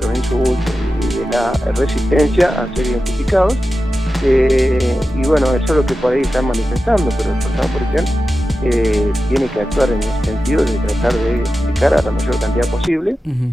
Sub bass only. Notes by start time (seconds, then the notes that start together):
0.02 A1
0.45 A1
1.54 A1
2.76 E1
3.06 G1
3.28 A1
3.50 A1
3.93 A1
4.58 C2
4.80 D2
4.93 E1
5.02 A1
6.24 E1
6.54 G1
6.76 A1
6.98 A1
7.41 A1
8.06 C2
8.28 D2
8.41 E1
8.50 A1
9.71 E1
10.02 G1
10.24 A1
10.45 A1
10.89 A1
11.54 C2
11.76 D2
11.89 E1
11.98 A1